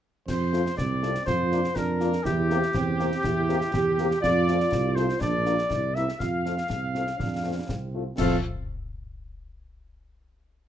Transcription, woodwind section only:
0.28 0.74 C5 medium
0.78 1.27 D5 medium
1.26 1.72 C5 medium
1.76 2.25 A#4 medium
2.25 4.19 G4 medium
4.22 4.92 D5 medium
4.95 5.20 C5 medium
5.19 5.94 D5 medium
5.94 6.20 E5 medium
6.19 7.88 F5 medium
8.17 8.38 A4 medium

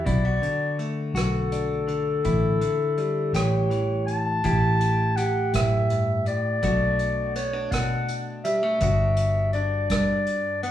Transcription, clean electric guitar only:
0.00 1.52 B3 soft
0.06 0.42 B2 medium
0.06 0.25 E4 medium
0.25 1.14 F#4 soft
0.42 1.86 D3 medium
0.79 2.97 A3 soft
1.15 2.20 F#4 medium
1.52 2.20 D4 soft
1.88 2.60 D3 soft
2.25 2.61 A2 medium
2.25 3.34 E4 soft
2.61 3.34 D3 medium
2.98 4.08 G3 soft
3.34 4.43 A2 medium
3.34 4.40 G4 medium
3.70 4.39 E3 soft
4.44 6.25 A2 medium
4.44 6.59 E4 medium
4.44 5.17 G4 medium
5.18 6.59 G4 medium
5.54 5.90 F#2 medium
5.91 6.27 G2 medium
6.26 6.62 A2 medium
6.63 8.76 B2 medium
6.63 8.44 A3 medium
6.63 7.35 D4 medium
6.63 8.77 F#4 medium
7.36 7.53 B3 medium
7.53 8.80 D4 soft
8.45 8.63 G3 medium
8.63 8.81 A3 soft
8.81 10.71 G2 medium
8.81 10.62 B3 medium
8.81 9.54 D4 medium
8.81 10.71 F#4 medium
9.55 10.71 D4 medium
10.63 10.71 B3 soft

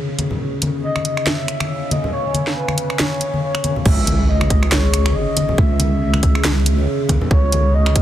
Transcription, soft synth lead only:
0.83 1.04 D#5 loud
1.05 1.28 D#5 loud
1.27 1.93 E5 loud
1.92 2.12 D#5 loud
2.13 2.53 C#5 loud
2.56 2.76 B4 medium
2.78 2.98 B4 medium
3.00 3.40 C#5 medium
3.43 3.74 C#5 medium
3.85 4.26 E5 loud
4.29 4.69 D#5 loud
4.72 5.16 C#5 loud
5.15 5.60 D#5 loud
5.58 6.01 E5 loud
6.01 6.41 E5 medium
7.31 7.76 C#5 loud
7.74 8.02 D#5 loud

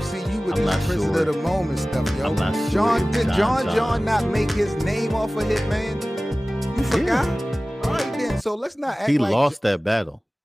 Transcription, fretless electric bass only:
0.56 0.93 G1 loud
1.02 1.11 D2 medium
1.47 1.84 D2 loud
1.93 2.30 D2 medium
2.38 2.48 D2 medium
2.98 3.36 D2 loud
3.45 3.54 A1 medium
3.89 4.27 G1 loud
4.36 4.72 G1 loud
4.80 4.91 G1 loud
5.41 5.78 G1 loud
5.87 5.97 D2 medium
6.32 6.69 C2 loud
6.78 7.15 C2 medium
7.22 7.33 C2 loud
7.83 7.94 A#1 medium
8.30 8.39 C2 medium

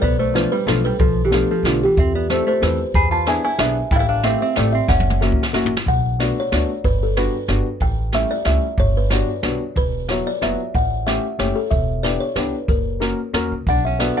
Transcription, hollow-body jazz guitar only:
0.03 0.19 B3 medium
0.20 0.34 A3 medium
0.35 0.51 F3 medium
0.53 0.67 G3 medium
0.68 0.84 F3 medium
0.86 0.99 G3 medium
1.00 1.23 F3 medium
1.25 1.32 E3 medium
1.34 1.49 F3 medium
1.51 1.65 F3 medium
1.68 1.82 D3 medium
1.85 1.98 E3 medium
1.99 2.14 C4 medium
2.15 2.29 B3 medium
2.30 2.46 A3 medium
2.47 2.61 A3 medium
2.63 2.79 E3 medium
2.96 3.11 G#4 medium
3.11 3.26 F4 medium
3.28 3.44 E4 medium
3.45 3.59 E4 medium
3.61 3.76 B3 medium
3.93 3.99 D4 medium
3.93 3.96 E4 medium
3.99 4.08 E4 medium
4.09 4.23 D4 medium
4.25 4.40 C4 medium
4.42 4.56 C4 medium
4.59 4.74 A3 medium
4.75 4.89 C4 medium
4.90 5.68 C#4 medium
13.70 13.84 D4 medium
13.86 14.00 C#4 medium
14.01 14.16 B3 medium

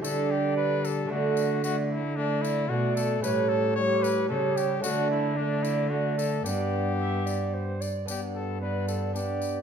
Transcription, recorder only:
0.03 0.86 D5 medium
1.10 1.62 D5 medium
1.63 1.97 D5 medium
2.17 2.66 D5 medium
2.70 3.22 D5 medium
3.23 3.75 C#5 medium
3.77 3.83 D5 medium
3.82 4.29 C#5 medium
4.30 4.81 C#5 medium
4.82 5.35 D5 medium
5.36 5.89 D5 medium
5.90 6.43 D5 medium
6.45 6.93 D5 medium
6.99 7.27 E5 medium
7.26 7.55 D5 medium
7.54 7.82 C5 medium
7.81 8.08 D5 medium
8.08 8.38 D5 medium
8.62 9.14 D5 medium
9.14 9.62 D5 medium

